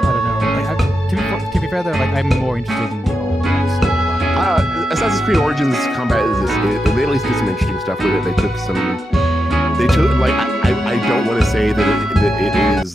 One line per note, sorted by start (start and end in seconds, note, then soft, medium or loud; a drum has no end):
0.00 3.01 A3 medium
0.00 3.02 E4 medium
0.00 3.02 A4 medium
0.00 0.75 C#5 loud
0.00 3.03 A5 medium
0.00 kick loud
0.00 closed hi-hat medium
0.05 3.03 A4 medium
0.05 3.04 C#5 medium
0.27 0.41 A1 medium
0.40 0.77 G#1 medium
0.40 0.56 A3 medium
0.40 0.57 C#4 medium
0.40 0.57 G#4 medium
0.40 closed hi-hat medium
0.64 closed hi-hat medium
0.79 1.15 F#1 medium
0.79 kick loud
0.79 cross-stick loud
0.79 closed hi-hat medium
1.17 1.39 G#1 medium
1.17 1.32 A3 medium
1.17 1.33 C#4 medium
1.17 1.33 G#4 loud
1.17 closed hi-hat medium
1.40 muted clean electric guitar stroke soft
1.40 closed hi-hat medium
1.55 kick loud
1.55 closed hi-hat medium
1.93 2.29 F#1 medium
1.93 2.08 A3 medium
1.93 2.09 C#4 medium
1.93 2.09 G#4 medium
1.93 closed hi-hat medium
2.16 muted clean electric guitar stroke soft
2.16 closed hi-hat soft
2.31 2.67 G#1 medium
2.31 kick loud
2.31 cross-stick loud
2.31 closed hi-hat medium
2.68 2.84 A3 medium
2.68 2.84 C#4 medium
2.68 2.85 G#4 medium
2.68 open hi-hat medium
2.91 closed hi-hat soft
3.03 6.04 B3 medium
3.03 6.05 E4 medium
3.03 4.92 G#5 medium
3.03 kick loud
3.03 closed hi-hat medium
3.08 4.93 G#4 medium
3.08 6.06 G#4 medium
3.08 6.07 C#5 medium
3.30 3.44 E1 medium
3.40 3.45 C#5 medium
3.40 closed hi-hat medium
3.44 3.81 F#1 loud
3.44 3.59 C#4 medium
3.44 3.60 E4 medium
3.44 3.60 G#4 medium
3.44 3.80 B4 medium
3.68 closed hi-hat soft
3.82 4.19 E1 loud
3.82 4.20 E5 loud
3.82 kick loud
3.82 cross-stick loud
3.82 closed hi-hat medium
4.20 4.42 E1 medium
4.20 4.36 C#4 medium
4.20 4.36 E4 medium
4.20 4.37 G#4 medium
4.20 5.38 E5 loud
4.20 closed hi-hat medium
4.43 muted clean electric guitar stroke medium
4.43 closed hi-hat medium
4.58 kick loud
4.58 closed hi-hat medium
4.96 5.32 G#1 medium
4.96 5.11 C#4 medium
4.96 5.12 E4 medium
4.96 6.08 F#4 medium
4.96 5.12 G#4 medium
4.96 6.08 F#5 medium
4.96 closed hi-hat medium
5.19 muted clean electric guitar stroke soft
5.19 closed hi-hat medium
5.34 5.72 D#5 medium
5.34 kick loud
5.34 cross-stick loud
5.34 closed hi-hat medium
5.71 5.87 C#4 medium
5.71 5.88 E4 medium
5.71 5.88 G#4 medium
5.71 6.12 D#5 medium
5.71 open hi-hat medium
5.94 closed hi-hat soft
6.07 9.08 A3 medium
6.07 9.09 D#4 medium
6.07 9.10 F#4 medium
6.07 7.95 G#4 medium
6.07 6.40 C#5 medium
6.07 7.95 G#5 medium
6.07 kick loud
6.07 closed hi-hat medium
6.13 9.11 B4 medium
6.33 6.47 B1 medium
6.43 6.48 A#4 medium
6.43 closed hi-hat medium
6.48 6.84 A1 medium
6.48 6.63 B3 medium
6.48 6.64 D#4 medium
6.48 6.64 A4 loud
6.48 8.72 B4 medium
6.71 closed hi-hat medium
6.86 7.22 G#1 medium
6.86 kick loud
6.86 cross-stick loud
6.86 closed hi-hat medium
7.23 7.46 A1 medium
7.23 7.39 B3 medium
7.23 7.39 D#4 medium
7.23 7.40 A4 medium
7.23 closed hi-hat medium
7.46 muted clean electric guitar stroke soft
7.46 closed hi-hat soft
7.61 kick loud
7.61 closed hi-hat medium
7.99 8.35 G#1 medium
7.99 8.14 B3 medium
7.99 8.15 D#4 medium
7.99 9.11 F#4 medium
7.99 8.15 A4 medium
7.99 9.10 F#5 medium
7.99 closed hi-hat medium
8.22 muted clean electric guitar stroke soft
8.22 closed hi-hat soft
8.37 8.73 A1 medium
8.37 kick loud
8.37 cross-stick loud
8.37 closed hi-hat medium
8.75 8.90 B3 medium
8.75 8.91 D#4 medium
8.75 8.91 A4 medium
8.75 closed hi-hat medium
8.99 closed hi-hat soft
9.10 9.49 E2 loud
9.10 12.11 G#3 medium
9.10 12.10 B3 medium
9.10 12.11 E4 medium
9.10 12.12 G#4 medium
9.10 12.11 C#5 loud
9.10 9.50 C#5 medium
9.10 kick loud
9.10 crash loud
9.16 12.13 C#5 medium
9.50 9.87 D#2 medium
9.50 9.66 C#4 medium
9.50 9.67 E4 medium
9.50 9.67 G#4 medium
9.50 9.90 C#5 medium
9.50 closed hi-hat medium
9.75 closed hi-hat medium
9.89 10.25 C#2 loud
9.89 10.25 E5 medium
9.89 kick loud
9.89 cross-stick loud
9.89 closed hi-hat loud
10.26 10.42 C#4 medium
10.26 10.42 E4 medium
10.26 10.43 G#4 medium
10.26 10.66 E5 medium
10.26 closed hi-hat medium
10.49 closed hi-hat medium
10.64 11.72 F#5 loud
10.64 kick loud
10.64 closed hi-hat medium
11.02 11.17 C#4 medium
11.02 11.18 E4 medium
11.02 11.18 G#4 medium
11.02 closed hi-hat medium
11.25 closed hi-hat medium
11.40 11.76 B1 medium
11.40 kick loud
11.40 cross-stick loud
11.40 closed hi-hat loud
11.74 12.17 E5 loud
11.74 11.79 F#5 medium
11.78 12.00 G#1 loud
11.78 11.93 C#4 medium
11.78 11.94 E4 medium
11.78 11.94 G#4 medium
11.78 open hi-hat medium
12.01 muted clean electric guitar stroke soft
12.01 closed hi-hat soft
12.13 12.52 A1 loud
12.13 12.83 A3 medium
12.13 12.83 C#4 medium
12.13 12.83 E4 medium
12.13 12.83 G#4 medium
12.13 12.83 A4 medium
12.13 12.83 E5 loud
12.13 12.78 G#5 loud
12.13 kick loud
12.13 closed hi-hat medium
12.19 12.25 C5 medium
12.25 12.83 C#5 medium
12.53 12.83 B1 loud
12.53 12.69 A3 medium
12.53 12.69 C#4 loud
12.53 12.70 G#4 loud
12.53 closed hi-hat medium
12.77 12.83 F#5 medium
12.77 closed hi-hat medium